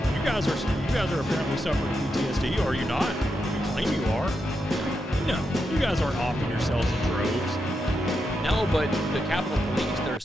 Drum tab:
CC |----------------|----------------|----------------|----------------|
HH |x-x-x-x-x-x-x-x-|x-x-x-x-x-x-x-x-|x-x-x-x-x-x-x-x-|x-x-x-x---------|
SD |----o------oo---|----o-------o---|----o-------o---|----o---oo------|
T1 |----------------|----------------|----------------|-----------o----|
T2 |----------------|----------------|----------------|------------o---|
FT |----------------|----------------|----------------|--------------oo|
BD |o-----o-o-------|o-----o-o-----o-|------o-o-------|o-----o-o-------|

CC |x---------------|----------------|
HH |----o---o---o---|o---o---o---o---|
SD |----o-------o---|----o-------o---|
T1 |----------------|----------------|
T2 |----------------|----------------|
FT |----------------|----------------|
BD |o-o-------o-----|o-o-------o-----|